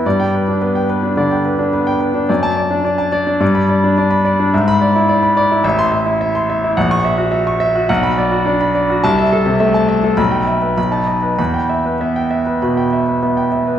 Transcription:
<<
  \new Staff \with { instrumentName = "Grand piano" } { \time 4/4 \key e \minor \tempo 4 = 106 << { r16 g''8 r2. r16 | r16 a''8 r4. b''8 r4 r16 | r16 b''8 r4. c'''8 r4 r16 | r16 cis'''8 r4. b''8 r4 r16 |
a''8 r4. b''8 r8 b''8 r8 | b''8 r2. r8 | } \\ { d''8 b'16 d'16 b'16 g''16 b'16 d'16 d''16 g''16 b'16 d'16 b'16 g''16 b'16 d'16 | d''8 d''16 d'16 d''16 a''16 d''16 d'16 d''8 d''16 d'16 d''16 b''16 d''16 d'16 | e''8 d''16 e'16 d''16 b''16 d''16 e'16 e''8 e''16 e'16 e''16 c'''16 e''16 e'16 | fis''8 e''16 fis'16 e''16 cis'''16 e''16 fis'16 fis''8 d''16 fis'16 d''16 b''16 d''16 fis'16 |
r16 e''16 a'16 c16 e''16 a''16 e''16 a'16 r16 g''16 e''16 b'16 r16 a''16 dis''16 b'16 | r16 g''16 e''16 b'16 e''16 g''16 e''16 b'16 b''16 g''16 e''16 b'16 e''16 g''16 e''16 b'16 | } >> }
  \new Staff \with { instrumentName = "Grand piano" } { \clef bass \time 4/4 \key e \minor g,4 b8 r8 d8 r8 b8 r8 | fis,4 d'8 r8 g,4 d'8 r8 | gis,2 a,,2 | ais,,2 b,,4 d'8 r8 |
c,4 a8 r8 b,,4 b,,16 dis'8 r16 | e,4 b8 r8 b,8 r8 b8 r8 | }
>>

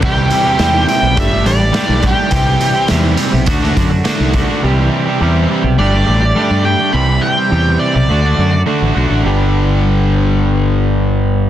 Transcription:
<<
  \new Staff \with { instrumentName = "Lead electric guitar" } { \time 4/4 \key g \major \tempo 4 = 104 g'4. g''8 e''8 d''4 g'8~ | g'4 r2. | r2 d''4. g''8 | b''8 g''4 d''4. r4 |
r1 | }
  \new Staff \with { instrumentName = "Overdriven electric guitar" } { \time 4/4 \key g \major <c g c' e' g'>16 <c' e' g'>8 <c' e' g'>16 <c g c' e' g'>8 <g c' e' g'>8 <g a d' g'>16 <a d' g'>8. <g a d' g'>8 <g a d' g'>16 <a d' g'>16 | <c e g c' g'>16 <g c' g'>8 <g c' g'>16 <c e g c' g'>8 <e g c' g'>8 <d a d' fis'>16 <a d' fis'>8. <d a d' fis'>8 <d a d' fis'>16 <a d' fis'>16 | <c e g c' g'>16 <g c' g'>8 <g c' g'>16 <c e g c' g'>8 <e g c' g'>8 <g a d' g'>16 <a d' g'>8. <g a d' g'>8 <g a d' g'>16 <a d' g'>16 | <c e g c' g'>16 <g c' g'>8 <g c' g'>16 <c e g c' g'>8 <e g c' g'>8 <d a d' fis'>16 <a d' fis'>8. <d a d' fis'>8 <d a d' fis'>16 <a d' fis'>16 |
<g, d g>1 | }
  \new Staff \with { instrumentName = "Clean electric guitar" } { \time 4/4 \key g \major <c e g e'>8 <e g e'>16 <g e'>16 <c e g e'>8. <g b e'>16 <g a d' g'>16 <a d' g'>16 <g a d' g'>16 <a d' g'>16 <g a d' g'>8 <g a d' g'>16 <a d' g'>16 | <c e g g'>8 <e g g'>16 <g g'>16 <c e g g'>8. <g b g'>16 <d a d' fis'>16 <a d' fis'>16 <d a d' fis'>16 <a d' fis'>16 <d a d' fis'>8 <d a d' fis'>16 <a d' fis'>16 | <c e g g'>8 <e g g'>16 <g g'>16 <c e g g'>8. <g b g'>16 <g a d' g'>16 <a d' g'>16 <g a d' g'>16 <a d' g'>16 <g a d' g'>8 <g a d' g'>16 <a d' g'>16 | <c e g g'>8 <e g g'>16 <g g'>16 <c e g g'>8. <g b g'>16 <d a d' fis'>16 <a d' fis'>16 <d a d' fis'>16 <a d' fis'>16 <d a d' fis'>8 <d a d' fis'>16 <a d' fis'>16 |
<g, d g b d' g'>1 | }
  \new Staff \with { instrumentName = "Fingered electric bass" } { \clef bass \time 4/4 \key g \major c,8 r8 e,8 r16 b,,16 g,,8 a,,8 r16 b,,8 r16 | c,8 r8 e,8 r16 b,,16 d,8 fis,8 r16 c,8 r16 | c,8 r8 e,8 r16 b,,16 g,,8 a,,8 r16 g,8 r16 | c,8 r8 e,8 r16 b,,16 d,8 fis,8 r16 a,,16 b,,16 a,,16 |
g,,1 | }
  \new DrumStaff \with { instrumentName = "Drums" } \drummode { \time 4/4 <cymc bd>8 hh8 <hh sn>8 hh8 <hh bd>8 hh8 <hh sn>8 <hh bd>8 | <hh bd>8 hh8 <hh sn>8 hh8 <hh bd>16 sn16 <hh bd>8 <hh sn>8 <hh bd>8 | r4 r4 r4 r4 | r4 r4 r4 r4 |
r4 r4 r4 r4 | }
>>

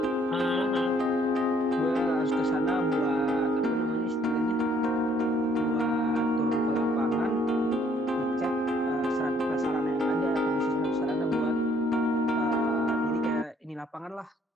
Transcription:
\new Staff \with { instrumentName = "Tine electric piano" } { \time 4/4 \key ees \dorian \tempo 4 = 125 << { r1 | r1 | r1 | r1 |
r1 | r2 <ees' aes'>8 <ges' c''>8 <bes' ees''>4 | r1 | } \\ { <c' f' aes' c''>8 r16 <c' f' aes' c''>8 r16 <c' f' aes' c''>16 r16 <c' f' aes' ees''>8 r16 <c' f' aes' ees''>8 r16 <c' f' aes' c''>16 r16 | <c' ees' aes' bes'>8 r16 <c' ees' aes' bes'>8 r16 <c' ees' aes' bes'>16 r16 <c' ees' aes' bes'>8 r16 <c' ees' aes' bes'>8 r16 <bes ees' ges' bes'>8~ | <bes ees' ges' bes'>8 r16 <bes ees' ges' bes'>8 r16 <bes ees' ges' bes'>16 r16 <bes ees' ges' c''>8 r16 <bes ees' ges' bes'>8 r16 <bes ees' ges' bes'>16 r16 | <bes ees' ges' bes'>8 r16 <bes ees' ges' bes'>8 r16 <bes ees' ges' aes'>16 r16 <bes ees' ges' bes'>8 r16 <bes ees' ges' aes'>8 r16 <bes ees' ges' bes'>16 r16 |
<c' f' aes' c''>8 r16 <c' f' aes' c''>8 r16 <c' f' aes' c''>16 r16 <c' f' aes' c''>8 r16 <c' f' aes' c''>8 r16 <c' f' aes' c''>16 r16 | <c' ees' aes' bes'>8 r16 <c' ees' aes' bes'>8 r16 <c' ees' aes' bes'>16 r4. r16 <bes ees' ges' bes'>8~ | <bes ees' ges' bes'>8 r16 <bes ees' ges' bes'>8 r16 <bes ees' ges' bes'>16 r16 <bes ees' ges' aes'>8 r16 <bes ees' ges' bes'>8 r16 <bes ees' ges' bes'>16 r16 | } >> }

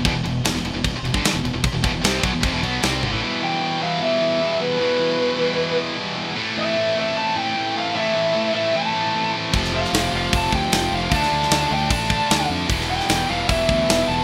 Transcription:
<<
  \new Staff \with { instrumentName = "Lead electric guitar" } { \time 4/4 \key e \phrygian \tempo 4 = 152 r1 | r1 | r8 g''4 f''8 e''4. b'8~ | b'2~ b'8 r4. |
r8 e''4 e''8 a''8 g''4 f''8 | e''4. e''8 a''4. r8 | r8 f''4 f''8 a''8 g''4 f''8 | a''4. g''8 a''4. r8 |
r8 g''4 f''8 e''4. a''8 | }
  \new Staff \with { instrumentName = "Distorted electric guitar" } { \time 4/4 \key e \phrygian <e, b,>16 <e, b,>16 <e, b,>8 <e, b,>16 <e, b,>16 <e, b,>16 <e, b,>16 <e, b,>16 r16 <e, b,>16 <g, d>16 r16 <e, b,>16 <e, b,>16 <e, b,>16 | r16 <e, b,>16 <e, b,>16 <e, b,>16 <c g c'>8 <b, fis>16 <e, b,>16 <f, c>16 <e, b,>16 <b, fis b>8 <c g c'>8 <g, d>16 <a, e>16 | <e g b e'>8 <e g b e'>8 <e g b e'>8 <e g b e'>8 <e g b e'>8 <e g b e'>8 <e g b e'>8 <e g b e'>8 | <e g b e'>8 <e g b e'>8 <e g b e'>8 <e g b e'>8 <e g b e'>8 <e g b e'>8 <e g b e'>8 <e g b e'>8 |
<a, e a c' e'>8 <a, e a c' e'>8 <a, e a c' e'>8 <a, e a c' e'>8 <a, e a c' e'>8 <a, e a c' e'>8 <a, e a c' e'>8 <a, e a c' e'>8 | <a, e a c' e'>8 <a, e a c' e'>8 <a, e a c' e'>8 <a, e a c' e'>8 <a, e a c' e'>8 <a, e a c' e'>8 <a, e a c' e'>8 <a, e a c' e'>8 | <f a c' f'>8 <f a c' f'>8 <f a c' f'>8 <f a c' f'>8 <f a c' f'>8 <f a c' f'>8 <f a c' f'>8 <f a c' f'>8 | <d a d' f'>8 <d a d' f'>8 <d a d' f'>8 <d a d' f'>8 <d a d' f'>8 <d a d' f'>8 <d a d' f'>8 <d a d' f'>8 |
<e g b e'>8 <e g b e'>8 <e g b e'>8 <e g b e'>8 <e g b e'>8 <e g b e'>8 <e g b e'>8 <e g b e'>8 | }
  \new Staff \with { instrumentName = "Distorted electric guitar" } { \clef bass \time 4/4 \key e \phrygian <e, b,>16 <e, b,>16 <e, b,>8 <e, b,>16 <e, b,>16 <e, b,>16 <e, b,>16 <e, b,>16 r16 <e, b,>16 <g, d>16 r16 <e, b,>16 <e, b,>16 <e, b,>16 | r16 <e, b,>16 <e, b,>16 <e, b,>16 <c g c'>8 <b, fis>16 <e, b,>16 <f, c>16 <e, b,>16 <b, fis b>8 <c g c'>8 <g, d>16 <a, e>16 | <e, b, e>1 | <e, b, e>1 |
<a, e a>1 | <a, e a>1 | <f, c f>1 | <d a d'>1 |
<e, b, e>1 | }
  \new Staff \with { instrumentName = "Distorted electric guitar" } { \clef bass \time 4/4 \key e \phrygian <e, b,>16 <e, b,>16 <e, b,>8 <e, b,>16 <e, b,>16 <e, b,>16 <e, b,>16 <e, b,>16 r16 <e, b,>16 <g, d>16 r16 <e, b,>16 <e, b,>16 <e, b,>16 | r16 <e, b,>16 <e, b,>16 <e, b,>16 <c g c'>8 <b, fis>16 <e, b,>16 <f, c>16 <e, b,>16 <b, fis b>8 <c g c'>8 <g, d>16 <a, e>16 | <e, b, e>4. <e, b, e>2~ <e, b, e>8 | <e, b, e>4. <e, b, e>2~ <e, b, e>8 |
<a, e a>4. <a, e a>2~ <a, e a>8 | <a, e a>4. <a, e a>2~ <a, e a>8 | <f, c f>4. <f, c f>2~ <f, c f>8 | <d a d'>4. <d a d'>2~ <d a d'>8 |
<e, b, e>4. <e, b, e>2~ <e, b, e>8 | }
  \new Staff \with { instrumentName = "Fingered electric bass" } { \clef bass \time 4/4 \key e \phrygian e,,16 e,,16 e,,8 e,,16 e,,16 e,,16 e,,16 e,,16 r16 e,,16 g,,16 r16 e,,16 e,,16 e,,16 | r16 e,,16 e,,16 e,,16 c,8 b,,16 e,,16 f,,16 e,,16 b,,8 c,8 g,,16 a,,16 | r1 | r1 |
r1 | r1 | f,,4 f,,8 f,,8 f,,8 d,8 f,,8 f,,8 | d,8 d,8 d,8 d,8 a,,4 d,8 f,8 |
e,,4 e,,8 e,,8 e,,8 d,8 e,,8 e,,8 | }
  \new DrumStaff \with { instrumentName = "Drums" } \drummode { \time 4/4 <cymc bd>8 cymc8 <cymc sn>16 sn16 cymc8 <cymc bd>8 cymc16 bd16 <cymc sn>8 cymc8 | <cymc bd>8 <cymc bd>8 <cymc sn>8 <cymc bd>8 <cymc bd>8 cymc8 <cymc sn>8 tommh8 | r4 r4 r4 r4 | r4 r4 r4 r4 |
r4 r4 r4 r4 | r4 r4 r4 r4 | <cymc bd>16 sn8 sn16 <hho sn>4 <hho bd>8 bd8 <hho sn>4 | <hho bd>16 sn8 sn16 <hho sn>4 <hho bd>8 bd8 <hho sn>4 |
<hho bd>16 sn8 sn16 <hho sn>4 <hho bd>8 bd8 <hho sn>4 | }
>>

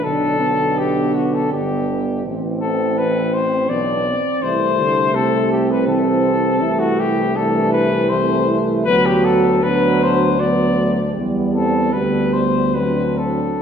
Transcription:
<<
  \new Staff \with { instrumentName = "Flugelhorn" } { \time 3/4 \key a \dorian \tempo 4 = 80 a'4 g'8 fis'16 a'16 g'4 | r8 a'8 b'8 c''8 d''4 | c''4 a'8 g'16 b'16 a'4~ | a'16 fis'16 g'8 a'8 b'8 c''8. r16 |
b'16 g'16 a'8 b'8 c''8 d''4 | r8 a'8 b'8 c''8 b'8 a'8 | }
  \new Staff \with { instrumentName = "French horn section" } { \time 3/4 \key a \dorian d'2 b4 | c'2 d'8 c'8 | e'8 a8 c'2 | e'4 d'4 c'8 e'8 |
fis'4 d'4 b8 a8 | g8 c'8 b4 d'4 | }
  \new Staff \with { instrumentName = "Euphonium" } { \time 3/4 \key a \dorian d'8 b4. d'4 | c'2 b8 r8 | a2 c'4 | a4 a4 a4 |
b4 b4 b4 | b4 b4 c'4 | }
  \new Staff \with { instrumentName = "Trombone" } { \clef bass \time 3/4 \key a \dorian d2. | e2~ e8 r8 | e8 d8 c4 e4 | e4 e4 e4 |
fis4 fis4 fis4 | g4 g4 fis4 | }
  \new Staff \with { instrumentName = "Tuba" } { \clef bass \time 3/4 \key a \dorian b,,2 g,,4 | a,,2 b,,8 r8 | c,2. | c,2. |
d,2. | e,4 d,2 | }
>>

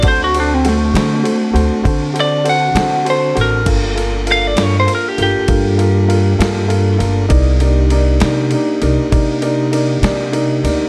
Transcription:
<<
  \new Staff \with { instrumentName = "Lead electric guitar" } { \time 12/8 \key g \minor \tempo 4. = 66 c''16 fis'16 d'16 c'16 a2 r8 d''8 fis''4 c''8 bes'8 | r4 f''16 d''16 cis''16 c''16 bes'16 g'16 g'2. r8 | r1. | }
  \new Staff \with { instrumentName = "Upright piano" } { \time 12/8 \key g \minor <fis' a' c''>8 <fis' a' c''>8 <fis' a' c''>8 <fis' a' c''>8 <fis' a' c''>8 <fis' a' c''>8 <fis' a' c''>8 <fis' a' c''>8 <fis' a' c''>8 <fis' a' c''>8 <fis' a' c''>8 <fis' a' c''>8 | <f' a' bes'>8 <f' a' bes'>8 <f' a' bes'>8 <f' a' bes'>8 <f' a' bes'>8 <f' a' bes'>8 <f' a' bes'>8 <f' a' bes'>8 <f' a' bes'>8 <f' a' bes'>8 <f' a' bes'>8 <f' a' bes'>8 | <ees' bes' d''>8 <ees' bes' d''>8 <ees' bes' d''>8 <ees' bes' d''>8 <ees' bes' d''>8 <ees' bes' d''>8 <ees' bes' d''>8 <ees' bes' d''>8 <ees' bes' d''>8 <ees' bes' d''>8 <ees' bes' d''>8 <ees' bes' d''>8 | }
  \new Staff \with { instrumentName = "Tonewheel organ" } { \time 12/8 \key g \minor <c' d' fis' a''>1. | <bes d' f' a'>1. | <b ees' e' aes'>8 <bes d' ees' g'>1~ <bes d' ees' g'>4. | }
  \new Staff \with { instrumentName = "Upright bass" } { \clef bass \time 12/8 \key g \minor d,4. d8 r8 d,16 r16 d4. d4 a,,8 | g,,4. g,8 r8 g,,16 r16 g,4. g,4 g,,8 | c,4. c8 r8 c,16 r16 c4. c4 d,8 | }
  \new DrumStaff \with { instrumentName = "Drums" } \drummode { \time 12/8 <bd cymr>8 cymr8 <cymr sn>8 <cymr sn>8 cymr8 cymr8 <bd cymr>8 cymr8 cymr8 <cymr sn>8 cymr8 cymr8 | <cymc bd cymr>8 cymr8 cymr8 <cymr sn>8 cymr8 cymr8 <bd cymr>8 cymr8 cymr8 <cymr sn>8 cymr8 cymr8 | <bd cymr>8 cymr8 cymr8 <cymr sn>8 cymr8 cymr8 <bd cymr>8 cymr8 cymr8 <cymr sn>8 cymr8 cymr8 | }
>>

